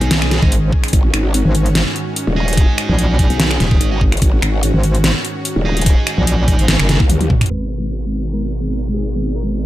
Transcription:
0.00 0.41 B1 loud
0.00 7.47 G#2 medium
0.00 7.47 D#3 medium
0.00 7.47 C#4 medium
0.00 0.40 D#4 medium
0.00 0.40 G#4 medium
0.00 0.91 G#4 medium
0.00 0.40 D#5 loud
0.00 closed hi-hat soft
0.11 snare loud
0.11 closed hi-hat medium
0.22 finger snap medium
0.31 snare medium
0.31 closed hi-hat medium
0.42 0.71 G#1 loud
0.42 0.52 D#4 medium
0.42 0.52 G#4 medium
0.42 0.52 D#5 medium
0.42 kick loud
0.52 closed hi-hat medium
0.73 kick medium
0.84 finger snap medium
0.84 closed hi-hat soft
0.88 closed hi-hat medium
0.93 1.12 G#1 loud
0.93 7.49 F#4 medium
0.93 kick loud
0.93 closed hi-hat medium
1.14 1.43 G#1 loud
1.14 finger snap medium
1.14 closed hi-hat medium
1.34 closed hi-hat medium
1.45 1.84 G#1 loud
1.55 closed hi-hat medium
1.66 closed hi-hat soft
1.75 snare loud
1.75 closed hi-hat medium
1.96 closed hi-hat medium
2.16 closed hi-hat medium
2.27 2.67 D#1 loud
2.37 3.89 D#4 medium
2.37 3.89 G#4 medium
2.37 3.89 D#5 loud
2.48 closed hi-hat soft
2.53 closed hi-hat medium
2.57 kick loud
2.57 closed hi-hat medium
2.78 finger snap medium
2.78 closed hi-hat medium
2.89 3.28 A#1 loud
2.99 closed hi-hat medium
3.19 kick medium
3.19 closed hi-hat medium
3.30 3.59 B1 loud
3.30 closed hi-hat soft
3.40 snare loud
3.40 closed hi-hat medium
3.51 finger snap medium
3.60 3.79 D#1 loud
3.60 snare medium
3.60 closed hi-hat soft
3.71 kick loud
3.81 4.20 G#1 loud
3.81 closed hi-hat medium
3.91 4.01 D#4 medium
3.91 4.01 G#4 medium
3.91 4.01 D#5 medium
4.01 kick medium
4.12 finger snap medium
4.12 closed hi-hat soft
4.17 closed hi-hat medium
4.22 4.41 G#1 loud
4.22 kick loud
4.22 closed hi-hat medium
4.42 4.72 G#1 medium
4.42 finger snap medium
4.42 closed hi-hat medium
4.63 closed hi-hat medium
4.74 5.13 G#1 loud
4.83 closed hi-hat medium
4.95 closed hi-hat soft
5.04 snare loud
5.04 closed hi-hat medium
5.25 closed hi-hat medium
5.45 closed hi-hat medium
5.56 5.95 D#1 loud
5.65 6.98 D#4 medium
5.65 6.98 G#4 medium
5.65 6.98 D#5 loud
5.77 closed hi-hat soft
5.82 closed hi-hat medium
5.86 kick loud
5.86 closed hi-hat medium
6.07 finger snap medium
6.07 closed hi-hat medium
6.18 6.57 A#1 loud
6.27 closed hi-hat medium
6.48 kick medium
6.48 closed hi-hat medium
6.59 6.78 G#1 loud
6.59 closed hi-hat soft
6.68 snare loud
6.68 closed hi-hat medium
6.79 6.98 F#1 loud
6.79 finger snap medium
6.89 snare medium
6.89 closed hi-hat medium
7.00 7.29 D#2 loud
7.00 kick loud
7.10 closed hi-hat medium
7.10 high tom medium
7.21 closed hi-hat soft
7.21 high tom medium
7.30 kick medium
7.30 mid tom medium
7.41 finger snap medium
7.41 closed hi-hat soft
7.41 mid tom medium
7.46 closed hi-hat medium
7.50 9.66 G#1 medium
7.50 9.66 B2 medium
7.50 9.66 D#3 medium
7.50 9.66 B3 medium
7.50 9.66 G#4 medium
7.50 8.25 B4 medium
7.50 downlifter medium
8.33 8.87 A#4 medium
8.94 9.32 G#4 medium
9.35 9.66 A#4 medium

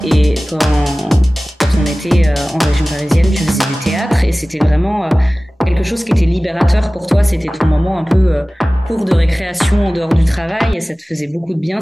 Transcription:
0.11 kick loud
0.11 closed hi-hat medium
0.11 high conga medium
0.24 closed hi-hat soft
0.36 open hi-hat loud
0.49 closed hi-hat soft
0.61 kick loud
0.61 clap loud
0.61 closed hi-hat medium
0.74 closed hi-hat soft
0.86 open hi-hat loud
0.99 closed hi-hat soft
1.11 kick loud
1.11 closed hi-hat medium
1.24 closed hi-hat soft
1.36 open hi-hat loud
1.49 closed hi-hat soft
1.61 kick loud
1.61 clap loud
1.61 closed hi-hat loud
1.74 closed hi-hat soft
1.74 high conga medium
1.86 open hi-hat loud
2.11 kick loud
2.11 closed hi-hat medium
2.11 high conga medium
2.24 closed hi-hat soft
2.36 open hi-hat loud
2.49 closed hi-hat soft
2.61 kick loud
2.61 clap loud
2.61 closed hi-hat medium
2.74 closed hi-hat soft
2.86 open hi-hat loud
2.99 closed hi-hat soft
3.11 kick loud
3.11 closed hi-hat medium
3.24 open hi-hat medium
3.24 high conga medium
3.36 open hi-hat loud
3.49 clap soft
3.49 closed hi-hat soft
3.49 high conga medium
3.61 clap loud
3.61 closed hi-hat loud
3.74 closed hi-hat soft
3.86 open hi-hat loud
3.86 high conga medium
3.99 closed hi-hat soft
4.11 kick loud
4.24 closed hi-hat soft
4.36 closed hi-hat medium
4.49 closed hi-hat soft
4.61 kick loud
4.61 clap loud
4.74 closed hi-hat soft
4.86 closed hi-hat medium
4.99 closed hi-hat soft
5.11 kick loud
5.11 closed hi-hat medium
5.24 closed hi-hat soft
5.36 closed hi-hat medium
5.49 closed hi-hat soft
5.61 kick loud
5.61 clap loud
5.74 closed hi-hat soft
5.86 closed hi-hat soft
6.11 kick loud
6.24 closed hi-hat soft
6.36 closed hi-hat medium
6.49 closed hi-hat soft
6.61 kick loud
6.61 clap loud
6.74 closed hi-hat soft
6.86 closed hi-hat medium
6.99 closed hi-hat soft
7.11 kick loud
7.11 closed hi-hat medium
7.24 closed hi-hat soft
7.36 closed hi-hat medium
7.49 clap soft
7.49 closed hi-hat soft
7.61 kick loud
7.61 clap loud
7.74 closed hi-hat soft
7.86 closed hi-hat soft
8.11 kick loud
8.24 closed hi-hat soft
8.36 closed hi-hat medium
8.49 closed hi-hat soft
8.61 kick loud
8.61 clap loud
8.74 closed hi-hat soft
8.86 closed hi-hat medium
8.99 closed hi-hat soft
9.11 kick loud
9.11 closed hi-hat medium
9.24 closed hi-hat soft
9.36 closed hi-hat medium
9.49 closed hi-hat soft
9.61 kick loud
9.61 clap loud
9.61 closed hi-hat medium
9.74 closed hi-hat soft
9.86 closed hi-hat soft
10.11 kick loud
10.11 closed hi-hat medium
10.24 closed hi-hat soft
10.36 closed hi-hat medium
10.49 closed hi-hat soft
10.61 kick loud
10.61 clap loud
10.61 closed hi-hat medium

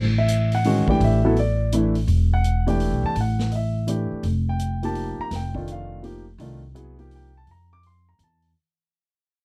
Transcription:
0.00 0.83 A1 medium
0.18 0.51 E5 medium
0.28 closed hi-hat medium
0.52 0.87 F#5 medium
0.52 open hi-hat soft
0.64 0.86 D#3 medium
0.64 0.86 G#3 medium
0.64 0.86 C#4 soft
0.64 0.87 F#4 medium
0.64 open hi-hat soft
0.87 1.19 E3 medium
0.87 1.19 A3 medium
0.87 1.20 D4 soft
0.87 1.20 G4 medium
0.87 1.02 G5 medium
0.87 muted upright bass stroke soft
0.87 kick medium
1.00 2.04 A1 medium
1.00 open hi-hat soft
1.04 1.36 E5 medium
1.24 1.35 F#3 medium
1.24 1.36 B3 medium
1.24 1.36 E4 medium
1.24 1.36 A4 medium
1.36 1.71 D5 medium
1.36 open hi-hat soft
1.72 1.93 E3 medium
1.72 1.94 A3 medium
1.72 1.94 D4 medium
1.72 1.94 E4 medium
1.72 closed hi-hat medium
1.95 open hi-hat soft
2.08 2.88 E1 medium
2.08 open hi-hat soft
2.34 2.66 F#5 medium
2.44 closed hi-hat soft
2.67 3.13 E3 medium
2.67 3.13 A3 medium
2.67 3.13 D4 medium
2.67 3.14 G4 medium
2.67 3.02 G5 medium
2.67 open hi-hat soft
2.80 open hi-hat soft
2.92 3.02 B1 medium
3.03 3.15 E2 medium
3.03 3.17 A5 loud
3.15 4.07 A1 medium
3.15 open hi-hat soft
3.21 3.52 F#5 medium
3.39 snare soft
3.51 3.54 D#5 soft
3.51 open hi-hat soft
3.56 3.87 E5 medium
3.87 4.23 E3 medium
3.87 4.24 A3 soft
3.87 4.24 D4 soft
3.87 4.24 G4 medium
3.87 closed hi-hat medium
4.12 muted upright bass stroke soft
4.23 5.14 F1 medium
4.23 open hi-hat soft
4.49 4.81 G5 medium
4.59 closed hi-hat soft
4.83 5.29 F3 soft
4.83 5.29 A#3 soft
4.83 5.29 D#4 soft
4.83 5.30 G4 medium
4.83 5.17 A5 medium
4.83 open hi-hat soft
4.95 open hi-hat soft
5.19 5.32 A#5 loud
5.19 muted upright bass stroke soft
5.31 6.35 F1 medium
5.31 snare soft
5.31 open hi-hat soft
5.36 5.67 G5 medium
5.55 6.01 D#3 medium
5.55 6.01 A3 medium
5.55 6.01 D4 medium
5.55 6.02 F4 medium
5.55 kick soft
5.67 closed hi-hat soft
5.72 6.03 F5 medium
6.03 6.24 F3 medium
6.03 6.24 A#3 soft
6.03 6.25 D#4 soft
6.03 6.25 G4 medium
6.03 open hi-hat soft
6.38 7.43 C2 medium
6.38 6.60 D#3 medium
6.38 6.61 A3 medium
6.38 6.61 D4 medium
6.38 6.61 F4 medium
6.38 open hi-hat soft
6.74 6.96 F#3 medium
6.74 6.96 B3 medium
6.74 6.96 E4 medium
6.74 6.96 G#4 medium
6.74 closed hi-hat soft
6.98 7.30 F3 medium
6.98 7.30 A#3 medium
6.98 7.30 D#4 medium
6.98 7.30 G4 medium
6.98 open hi-hat soft
7.11 open hi-hat soft
7.16 7.36 G5 medium
7.37 7.48 A5 medium
7.47 8.15 F2 medium
7.47 open hi-hat soft
7.51 7.72 A#5 medium
7.73 7.84 D6 loud
7.83 8.08 C6 medium
7.83 open hi-hat soft
8.09 8.20 A#5 medium
8.19 8.52 E2 medium
8.19 closed hi-hat soft
8.23 8.49 A5 medium
8.42 open hi-hat soft

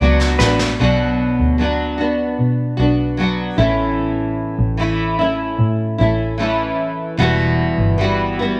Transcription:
0.00 0.32 C#2 medium
0.00 0.39 F#3 medium
0.00 0.40 B3 medium
0.00 0.35 D4 medium
0.00 0.39 D4 medium
0.00 0.36 F#4 medium
0.00 0.38 F#4 medium
0.00 0.37 B4 medium
0.00 0.18 D5 medium
0.00 0.37 F#5 medium
0.20 snare medium
0.39 0.72 A1 medium
0.39 0.79 B3 soft
0.39 0.80 D4 soft
0.39 0.80 F#4 medium
0.39 0.58 B4 medium
0.39 snare medium
0.59 snare medium
0.79 1.39 B1 medium
0.79 1.59 B2 medium
0.79 1.57 F#3 medium
0.79 1.58 B3 medium
0.79 1.59 D4 medium
0.79 1.60 F#4 medium
1.40 2.35 D2 medium
1.58 1.99 F#3 medium
1.58 1.99 B3 medium
1.58 1.99 D4 medium
1.58 1.97 F#4 medium
1.98 2.79 B3 soft
1.98 2.78 D4 soft
1.98 2.76 F#4 soft
2.39 2.72 B2 medium
2.77 3.44 B1 medium
2.77 3.17 B3 soft
2.77 3.19 D4 soft
2.77 3.18 F#4 medium
3.17 3.58 F#3 medium
3.17 3.59 B3 medium
3.17 3.58 D4 medium
3.17 3.57 F#4 medium
3.58 4.41 A1 medium
3.58 4.79 A2 soft
3.58 4.77 E3 medium
3.58 4.78 A3 medium
3.58 4.78 C#4 medium
3.58 4.80 E4 medium
4.59 5.55 A1 medium
4.77 5.18 E3 medium
4.77 5.19 A3 medium
4.77 5.19 C#4 medium
4.77 5.18 E4 medium
5.19 6.00 A3 soft
5.19 5.99 C#4 soft
5.19 5.98 E4 soft
5.59 5.91 A2 medium
5.98 6.65 A1 medium
5.98 6.38 A3 soft
5.98 6.39 C#4 soft
5.98 6.39 E4 medium
6.38 7.18 E3 medium
6.38 7.19 A3 medium
6.38 7.19 C#4 medium
6.38 7.20 E4 medium
7.17 7.68 E1 medium
7.17 7.98 E2 medium
7.17 7.98 B2 medium
7.17 7.97 E3 medium
7.17 7.98 G3 medium
7.17 7.99 B3 medium
7.17 8.01 F#4 medium
7.78 8.60 G1 medium
7.98 8.38 E3 medium
7.98 8.39 G3 medium
7.98 8.39 B3 medium
7.98 8.38 F#4 medium
8.39 8.60 E3 soft
8.39 8.60 G3 soft
8.39 8.60 B3 medium
8.39 8.60 F#4 medium

